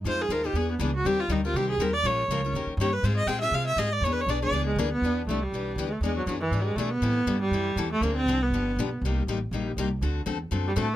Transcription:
0.04 upright bass F2, steel-string acoustic guitar F3 G#3 D#4 F4 C5, viola C5
0.22 viola G#4
0.29 upright bass D#2, steel-string acoustic guitar F3 G#3 D#4 F4 C5, viola A#4
0.44 steel-string acoustic guitar D#4 F4 C5, viola G4
0.53 upright bass E2, steel-string acoustic guitar E3 B3 D4 G#4, viola G#4
0.72 viola B3
0.79 upright bass C#2, steel-string acoustic guitar E3 B3 D4 G#4, viola D4
0.96 viola F#4
1.05 upright bass D#2, steel-string acoustic guitar D#3 G3 C4 G4 A#4, viola G4
1.20 viola F4
1.29 upright bass D2, steel-string acoustic guitar D#3 G3 C4 G4 A#4, viola D#4
1.45 steel-string acoustic guitar C4 G4 A#4, viola F4
1.54 upright bass C2, steel-string acoustic guitar D#3 G3 C4 G4 A#4, viola G4
1.71 viola G#4
1.78 upright bass D#2, steel-string acoustic guitar D#3 G3 C4 G4 A#4, viola A#4
1.93 viola D5
2.03 upright bass A#1, steel-string acoustic guitar F3 G#3 C#4 F4 A#4, viola C#5
2.28 upright bass C#2, steel-string acoustic guitar F3 G#3 C#4 F4 A#4
2.45 steel-string acoustic guitar C#4 F4 A#4
2.53 upright bass D#2, steel-string acoustic guitar D#3 A#3 C#4 G4 A#4
2.67 muted upright bass stroke
2.77 upright bass G2, steel-string acoustic guitar D#3 A#3 C#4
2.81 steel-string acoustic guitar G4 A#4, viola C#5
2.93 viola B4
3.03 upright bass G#2, steel-string acoustic guitar G#3 C4 F4 G#4, viola C5
3.17 viola D#5
3.26 upright bass A#2, steel-string acoustic guitar G#3 C4 F4 G#4, viola G5
3.41 steel-string acoustic guitar C4 F4 G#4, viola E5
3.51 upright bass C3, steel-string acoustic guitar G#3 C4 F4 G#4, viola F5
3.67 viola E5
3.76 upright bass G#2, steel-string acoustic guitar G#3 C4 F4 G#4, viola D#5
3.93 viola D5
4.01 upright bass E2, steel-string acoustic guitar E3 B3, viola C#5
4.06 steel-string acoustic guitar D4 G#4
4.12 viola B4
4.21 viola C#5
4.26 upright bass B1, steel-string acoustic guitar E3 B3 D4 G#4, viola D5
4.42 steel-string acoustic guitar B3 D4 G#4, viola D5
4.50 upright bass C#2, steel-string acoustic guitar E3 B3 D4 G#4
4.67 viola G#3
4.76 upright bass D2, steel-string acoustic guitar E3 B3 D4 G#4, viola A#3
4.92 viola B3
5.01 upright bass E2, steel-string acoustic guitar E3 B3 D4 G4
5.27 upright bass C2, steel-string acoustic guitar E3 B3 D4 G4, viola A3
5.43 viola G3
5.52 upright bass B1, steel-string acoustic guitar E3 B3 D4 G4
5.76 upright bass D2, steel-string acoustic guitar E3 B3 D4 G4
5.88 viola G#3 A3
6.01 upright bass E2, steel-string acoustic guitar E3 B3 D4, viola G#3
6.05 steel-string acoustic guitar G#4
6.17 viola F#3
6.26 upright bass F#2, steel-string acoustic guitar E3 B3 D4 G#4, viola F#3
6.40 viola E3
6.51 upright bass G#2, steel-string acoustic guitar E3 B3 D4 G#4
6.61 viola G3 G#3
6.76 upright bass B2, steel-string acoustic guitar E3 B3 D4 G#4, viola A3
6.90 viola B3
7.02 upright bass A2, steel-string acoustic guitar E3 G3 C4 E4 A4
7.26 upright bass G2, steel-string acoustic guitar E3 G3 C4 E4 A4
7.42 viola G3
7.51 upright bass F#2, steel-string acoustic guitar E3 G3 C4 E4 A4
7.76 upright bass E2, steel-string acoustic guitar E3 G3 C4 E4 A4
7.93 viola A3
8.01 upright bass D2, steel-string acoustic guitar D3 F3 C4 D4 G#4, viola A#3
8.17 viola C4
8.26 upright bass C2, steel-string acoustic guitar D3 F3 C4 D4 G#4
8.43 viola B3
8.50 upright bass G1, steel-string acoustic guitar D3 F3 B3
8.54 steel-string acoustic guitar D4 G4
8.76 upright bass B1, steel-string acoustic guitar D3 F3 B3 D4 G4
9.01 upright bass C2, steel-string acoustic guitar C3 G3 A#3
9.06 steel-string acoustic guitar D#4 G4
9.27 upright bass A1, steel-string acoustic guitar C3 G3 A#3 D#4 G4
9.51 upright bass A#1, steel-string acoustic guitar C3 G3 A#3 D#4 G4
9.77 upright bass C2, steel-string acoustic guitar C3 G3 A#3 D#4 G4
10.01 upright bass D2, steel-string acoustic guitar D3 A3 C4 F#4 A4
10.26 upright bass E2, steel-string acoustic guitar D3 A3 C4 F#4 A4
10.51 upright bass F#2, steel-string acoustic guitar D3 A3 C4 F#4 A4
10.68 viola G3
10.76 upright bass A2, steel-string acoustic guitar D3 A3 C4 F#4 A4, viola A3

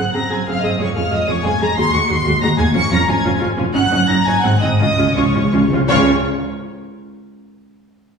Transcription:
Already playing: violin section F#5 F#6
0.14 double bass section F#1, cello section F#2, viola section C4 G#4, violin section A#5 A#6
0.30 double bass section F#1, cello section F#2, viola section C4 G#4, violin section G#5 G#6
0.47 double bass section F#1, cello section F#2, viola section C4 G#4, violin section F5 F6
0.62 double bass section F#1, cello section F#2, viola section C4 G#4, violin section D#5 D#6
0.79 double bass section F1, cello section F2, viola section G#3 G#4, violin section C#5 C#6
0.95 double bass section F1, cello section F2, viola section G#3 G#4, violin section F5 F6
1.11 double bass section F1, cello section F2, viola section G#3 G#4, violin section D#5 D#6
1.27 double bass section F1, cello section F2, viola section G#3 G#4, violin section C#5 C#6
1.44 double bass section F1, cello section F2, viola section G#3 G#4, violin section G#5 G#6
1.60 double bass section F1, cello section F2, viola section G#3 G#4, violin section A#5 A#6
1.76 double bass section D#2, cello section D#2, viola section G#3 F#4, violin section C6 C7
1.92 double bass section D#2, cello section D#2, viola section G#3 F#4, violin section C#6 C#7
2.08 double bass section D#2, cello section D#2, viola section G#3 F#4, violin section C6 C7
2.25 double bass section D#2, cello section D#2, viola section G#3 F#4
2.41 cello section D#2, double bass section D#2, viola section G#3 F#4, violin section A#5 A#6
2.58 double bass section D#2, cello section D#2, viola section G#3 F#4, violin section G#5 G#6
2.74 double bass section F1, cello section F2, viola section C#4 F4, violin section C#6 C#7
2.91 double bass section F1, cello section F2, viola section C#4 F4, violin section A#5 A#6
3.07 double bass section F1, cello section F2, viola section C#4 F4, violin section G#5 G#6
3.24 double bass section F1, cello section F2, viola section C#4 F4
3.39 double bass section F1, cello section F2, viola section C#4 F4
3.57 double bass section F1, cello section F2, viola section C#4 F4
3.73 double bass section F#1, cello section F#2, viola section C#4 D#4, violin section F#5 F#6
3.91 double bass section F#1, cello section F#2, viola section C#4 D#4
4.08 double bass section F#1, cello section F#2, viola section C#4 D#4, violin section A#5 A#6
4.25 double bass section F#1, cello section F#2, viola section C#4 D#4, violin section G#5 G#6
4.43 double bass section G#1, cello section G#2, viola section C4 D#4, violin section F#5 F#6
4.61 double bass section G#1, cello section G#2, viola section C4 D#4, violin section D#5 D#6
4.79 double bass section C#2, timpani C#3, cello section C#3, viola section C#4 F4, violin section D#5 D#6
4.88 timpani C#3
4.96 double bass section C#2, timpani C#3, cello section C#3, viola section C#4 F4
5.04 timpani C#3
5.12 double bass section C#2, timpani C#3, cello section C#3, viola section C#4 F4, violin section C#6
5.17 timpani C#3, violin section C#5
5.28 timpani C#3
5.33 double bass section C#2, cello section C#3, timpani C#3, viola section C#4 F4
5.44 timpani C#3
5.52 double bass section C#2, timpani C#3, cello section C#3, viola section C#4 F4
5.61 timpani C#3
5.70 double bass section C#2, timpani C#3, cello section C#3, viola section C#4 F4
5.78 timpani C#3
5.88 double bass section C#2, timpani C#3, cello section C#3, viola section C#4 F4, violin section C#5 C#6

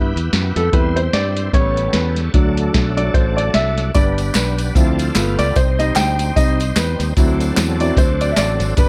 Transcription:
Already playing: fingered electric bass G2, grand piano G3 B3 E4, tonewheel organ B3 E4 G4 B4
0.16 fingered electric bass E2, closed hi-hat
0.33 fingered electric bass F#2, snare, closed hi-hat
0.56 fingered electric bass F2, grand piano A4, snare, closed hi-hat
0.72 fingered electric bass E2, grand piano G3 C4 E4 B4, tonewheel organ G3 C4 E4 C5, kick, closed hi-hat
0.96 grand piano C5, closed hi-hat
1.13 fingered electric bass G2, grand piano D5, snare, closed hi-hat
1.37 closed hi-hat
1.53 fingered electric bass A1, grand piano G3 B3 C#4 C#5, tonewheel organ G3 B3 C#4 A4, kick, snare, closed hi-hat
1.77 closed hi-hat
1.93 fingered electric bass E2, grand piano B4, snare, closed hi-hat
2.16 snare, closed hi-hat
2.34 fingered electric bass D2, grand piano F#3 A3 D4, tonewheel organ F#3 A3 D4 A4, kick, closed hi-hat
2.57 closed hi-hat
2.74 fingered electric bass B1, kick, snare, closed hi-hat
2.97 grand piano F#3 A3 D4 D5, closed hi-hat
3.14 fingered electric bass A1, grand piano C5, kick, snare, closed hi-hat
3.37 grand piano D5, closed hi-hat
3.54 fingered electric bass C2, grand piano E5, snare, closed hi-hat
3.78 snare, closed hi-hat
3.94 fingered electric bass G1, grand piano G3 B3 D4 D5, tonewheel organ G3 B3 D4 B4, kick, closed hi-hat, tambourine
4.18 closed hi-hat, tambourine
4.34 fingered electric bass B1, grand piano B4, snare, clap, closed hi-hat, tambourine
4.58 closed hi-hat, tambourine
4.75 fingered electric bass D2, tonewheel organ F3 C4 D4 A4, grand piano F3 C4 E4, kick, snare, closed hi-hat, tambourine
4.99 closed hi-hat, tambourine
5.15 fingered electric bass G1, tonewheel organ G3 B3 F4 A4, grand piano A3 B3 F4, snare, clap, closed hi-hat, tambourine
5.39 fingered electric bass C#2, grand piano D5, snare, closed hi-hat, tambourine
5.56 fingered electric bass C2, tonewheel organ G3 C4 D#4 C5, grand piano C5, kick, closed hi-hat, tambourine
5.79 grand piano G3 C4 D#4 D#5, closed hi-hat, tambourine
5.95 fingered electric bass D2, grand piano G5, snare, clap, closed hi-hat, tambourine
6.19 closed hi-hat, tambourine
6.36 fingered electric bass C2, grand piano G3 C4 D#4 D#5, kick, snare, closed hi-hat, tambourine
6.60 closed hi-hat, tambourine
6.76 fingered electric bass E2, grand piano B4, snare, clap, closed hi-hat, tambourine
7.00 fingered electric bass D#2, snare, closed hi-hat, tambourine
7.17 fingered electric bass D2, grand piano F#3 C4 E4, tonewheel organ F#3 C4 D4 A4, kick, closed hi-hat, tambourine
7.40 closed hi-hat, tambourine
7.57 fingered electric bass E2, snare, clap, closed hi-hat, tambourine
7.80 grand piano F#3 C4 E4 D5, closed hi-hat, tambourine
7.97 fingered electric bass D2, grand piano C5, kick, snare, closed hi-hat, tambourine
8.21 grand piano D5, closed hi-hat, tambourine
8.32 grand piano E5
8.36 fingered electric bass A1, grand piano D5, snare, clap, closed hi-hat, tambourine
8.60 fingered electric bass G#1, snare, closed hi-hat, tambourine
8.77 fingered electric bass G1, grand piano G3 B3 D4 B4, tonewheel organ G3 B3 D4 B4, kick, closed hi-hat, tambourine

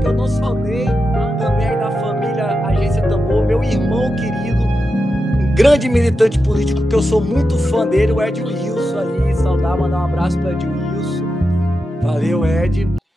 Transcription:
Already playing: analog synth pad D#3 G4
0.06 fingered electric bass G#1, analog synth pad A#2 C3, synth keys G3 A#3 C4 G4 D#5
0.87 fingered electric bass A#1, synth keys A#4 G5
1.14 synth keys G#4 F5
1.41 synth keys C5 G#5
1.48 fingered electric bass G#1
1.68 synth keys A#4 G5
1.95 synth keys G#4 F5
2.22 synth keys A#4 G5
2.49 synth keys G#4 F5
2.69 fingered electric bass G1
2.76 synth keys G4 D#5
2.90 fingered electric bass G1
3.03 synth keys F4 C#5
3.30 fingered electric bass G#1, synth keys D#4 C5, analog synth pad G#5
3.71 synth keys G3 A#3 C4
4.52 fingered electric bass A#1
4.93 synth keys G3 A#3 C4
5.13 muted fingered electric bass stroke
5.33 fingered electric bass C2
5.74 muted fingered electric bass stroke
5.94 fingered electric bass F2
6.34 fingered electric bass C2
6.54 fingered electric bass C#2, analog synth pad C#3 F3 F4, synth keys C#4 G#4
6.95 synth keys F3 A#3 D#4
7.35 fingered electric bass D#2, synth keys C#4 B4
7.76 synth keys D#4 C5
7.97 fingered electric bass C#2
8.77 synth keys C#4 A#4
9.18 fingered electric bass C2
9.38 fingered electric bass C#2, synth keys C4 A4
9.78 fingered electric bass D#2, synth keys C#4 G#4, analog synth pad D#4
10.19 synth keys F3 G#3 C#4
11.01 fingered electric bass F2
11.41 fingered electric bass F2
11.81 muted fingered electric bass stroke
12.02 fingered electric bass A#2
12.22 synth keys F3 G#3 C#4
12.43 fingered electric bass D#2
12.63 fingered electric bass G1

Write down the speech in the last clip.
que eu não saudei também aí da família Agência Tambor, meu irmão querido, um grande militante político que eu sou muito fã dele, o Ed Wilson aí, saudar, mandar um abraço para Ed Wilson. Valeu, Ed.